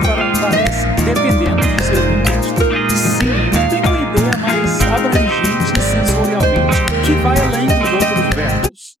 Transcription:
0.00 5.09 A#2 medium
0.00 0.15 G#3 medium
0.00 5.09 G#3 medium
0.00 0.13 A#3 medium
0.00 0.14 D#4 medium
0.00 5.09 D#4 medium
0.00 0.15 F4 medium
0.00 0.31 F4 medium
0.00 0.15 D6 medium
0.00 kick loud
0.00 cabasa soft
0.04 0.52 G5 loud
0.15 1.56 A#3 medium
0.15 1.57 D#4 medium
0.15 1.58 F4 medium
0.15 high bongo medium
0.20 1.59 G#4 medium
0.20 1.59 F5 medium
0.34 high conga medium
0.34 cabasa medium
0.51 1.02 F5 loud
0.51 low conga medium
0.51 cabasa soft
0.65 0.90 A#1 loud
0.65 0.95 A#4 medium
0.65 finger snap medium
0.65 high bongo medium
0.65 cabasa soft
0.82 high conga medium
0.97 1.10 D#2 loud
0.97 1.28 F4 medium
0.97 high bongo soft
0.97 cabasa medium
1.02 1.16 D#5 loud
1.15 1.81 D5 loud
1.15 cabasa soft
1.29 1.60 D#4 medium
1.29 kick loud
1.29 high conga medium
1.29 cabasa soft
1.46 1.58 F2 medium
1.46 high bongo medium
1.46 low conga medium
1.58 2.68 A#3 medium
1.58 2.69 D#4 medium
1.58 2.70 F4 medium
1.58 kick loud
1.62 2.71 G#4 medium
1.62 2.71 D#5 medium
1.62 cabasa medium
1.77 2.26 F1 medium
1.77 1.95 C5 medium
1.77 finger snap medium
1.77 high bongo medium
1.77 high conga medium
1.77 cabasa soft
1.93 2.22 F4 medium
1.93 2.60 C5 loud
1.93 cabasa soft
2.10 low conga medium
2.25 2.38 A#1 medium
2.25 2.54 F5 medium
2.25 high bongo medium
2.25 high conga medium
2.25 cabasa medium
2.42 cabasa soft
2.56 2.86 F4 medium
2.56 3.25 A#4 loud
2.56 kick loud
2.56 high bongo medium
2.56 cabasa soft
2.70 3.80 A#3 medium
2.70 3.80 D#4 medium
2.70 3.81 F4 medium
2.75 3.82 G#4 medium
2.75 3.83 D#5 medium
2.89 high conga medium
2.89 cabasa medium
3.05 high bongo medium
3.05 low conga medium
3.05 cabasa soft
3.20 3.45 A#1 medium
3.20 3.50 A#4 medium
3.20 finger snap medium
3.20 cabasa soft
3.24 3.55 D#5 loud
3.37 high bongo soft
3.37 high conga medium
3.52 3.65 D#2 loud
3.52 3.83 F4 medium
3.52 4.53 F5 loud
3.52 cabasa medium
3.70 cabasa soft
3.83 4.29 A#3 medium
3.83 4.29 D#4 medium
3.83 4.29 F4 medium
3.83 4.30 G#4 medium
3.83 4.15 D#5 medium
3.83 4.30 D6 loud
3.83 kick loud
3.83 high bongo medium
3.83 high conga loud
3.83 cabasa soft
4.16 4.29 A#2 loud
4.16 high bongo medium
4.16 low conga medium
4.16 cabasa medium
4.32 finger snap medium
4.32 high conga medium
4.32 low conga medium
4.32 cabasa soft
4.47 4.76 A#3 medium
4.47 4.77 D#4 medium
4.47 4.78 F4 medium
4.47 4.77 F4 medium
4.47 4.77 G#4 medium
4.47 4.78 F5 medium
4.47 cabasa soft
4.53 5.17 G#4 medium
4.64 high bongo medium
4.64 low conga medium
4.79 4.93 G#1 medium
4.79 5.24 G#3 medium
4.79 5.25 C4 medium
4.79 5.25 D#4 medium
4.79 5.26 A#4 loud
4.79 5.09 F5 medium
4.79 5.26 G5 medium
4.79 high conga medium
4.79 cabasa medium
4.97 high bongo soft
4.97 cabasa soft
5.12 8.69 C3 medium
5.12 8.69 G#3 medium
5.12 5.41 G4 medium
5.12 5.78 D#5 loud
5.12 8.69 G5 medium
5.12 kick loud
5.12 cabasa soft
5.26 6.67 G#3 medium
5.26 6.68 C4 medium
5.26 6.69 D#4 medium
5.30 6.69 G4 medium
5.30 6.70 C5 medium
5.44 high bongo medium
5.44 high conga loud
5.44 cabasa medium
5.60 low conga medium
5.60 cabasa soft
5.75 6.00 G#1 loud
5.75 6.05 C5 medium
5.75 6.42 D5 medium
5.75 finger snap medium
5.75 high bongo medium
5.75 cabasa soft
5.92 high conga medium
6.08 6.20 C2 loud
6.08 6.39 G4 medium
6.08 cabasa medium
6.24 high bongo medium
6.24 cabasa soft
6.40 6.91 C5 medium
6.40 6.71 D#5 medium
6.40 kick loud
6.40 high conga loud
6.40 cabasa soft
6.56 6.68 D#2 medium
6.56 high bongo medium
6.56 low conga medium
6.69 7.79 G#3 medium
6.69 7.80 C4 medium
6.69 7.80 D#4 medium
6.69 kick loud
6.69 cabasa medium
6.73 7.81 G4 medium
6.73 7.82 C5 medium
6.87 7.37 D#2 medium
6.87 7.06 A#4 medium
6.87 finger snap medium
6.87 high conga medium
6.87 cabasa soft
7.04 7.33 G4 medium
7.04 7.71 G4 medium
7.04 high bongo medium
7.04 cabasa soft
7.20 low conga medium
7.35 7.48 G#1 medium
7.35 7.65 G5 medium
7.35 high bongo medium
7.35 high conga medium
7.35 cabasa medium
7.53 cabasa soft
7.68 7.97 G4 medium
7.68 7.99 D#5 loud
7.68 kick loud
7.68 cabasa soft
7.81 8.69 G#3 medium
7.81 8.69 C4 medium
7.81 8.69 D#4 medium
7.81 high bongo medium
7.85 8.69 G4 medium
7.85 8.69 C5 medium
7.85 cabasa soft
8.00 8.67 D#5 loud
8.00 high conga loud
8.00 cabasa medium
8.16 high bongo medium
8.16 low conga medium
8.16 cabasa soft
8.31 8.56 G#1 loud
8.31 8.61 C5 medium
8.31 finger snap medium
8.31 cabasa soft
8.48 high conga medium
8.48 cabasa soft
8.63 8.69 C2 loud
8.63 8.69 G#4 medium
8.63 8.69 G5 medium
8.63 high bongo medium
8.63 cabasa medium

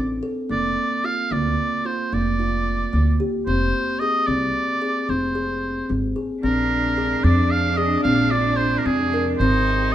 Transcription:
0.00 0.20 A1 medium
0.00 0.18 C4 medium
0.00 0.20 D5 medium
0.23 0.45 A4 medium
0.49 0.74 F1 medium
0.49 0.93 A#3 medium
0.49 1.07 D5 medium
1.04 1.26 F4 medium
1.04 1.34 F5 medium
1.31 1.55 D2 medium
1.31 1.75 A#3 medium
1.31 1.87 D5 medium
1.85 2.07 F4 medium
1.85 2.15 C5 medium
2.13 2.83 F1 medium
2.13 2.34 A#3 medium
2.13 3.21 D5 medium
2.40 2.83 F4 medium
2.93 3.17 D2 medium
2.93 3.15 A#3 medium
3.20 3.42 G4 medium
3.47 3.70 F1 medium
3.47 3.91 C4 medium
3.47 4.01 C5 medium
4.00 4.23 G#4 medium
4.00 4.28 D#5 medium
4.27 4.51 C2 medium
4.27 4.71 C4 medium
4.27 5.11 D5 medium
4.82 5.03 G#4 medium
5.09 5.80 F1 medium
5.09 5.30 C4 medium
5.09 5.90 C5 medium
5.35 5.79 G#4 medium
5.90 6.13 G#1 medium
5.90 6.11 C4 medium
6.16 6.38 G#4 medium
6.42 7.14 A#1 medium
6.42 9.95 C3 medium
6.42 9.95 G#3 medium
6.42 6.87 C4 medium
6.42 9.42 D4 medium
6.42 9.38 D4 medium
6.42 7.25 A#4 medium
6.97 7.19 G#4 medium
7.24 7.95 F2 medium
7.24 7.68 C4 medium
7.24 7.53 D5 medium
7.52 7.78 F5 medium
7.77 8.00 G#4 medium
7.77 8.03 D#5 medium
8.03 8.76 A#1 medium
8.03 8.27 C4 medium
8.03 8.33 F5 medium
8.31 8.75 F4 medium
8.31 8.58 D5 medium
8.56 8.80 C5 medium
8.78 8.87 A#4 medium
8.86 9.33 F2 medium
8.86 9.08 C4 medium
8.86 9.26 G#4 medium
9.14 9.35 A#4 medium
9.39 9.95 G#1 medium
9.39 9.84 C4 medium
9.39 9.95 D#4 medium
9.39 9.95 G4 medium
9.39 9.94 C5 medium

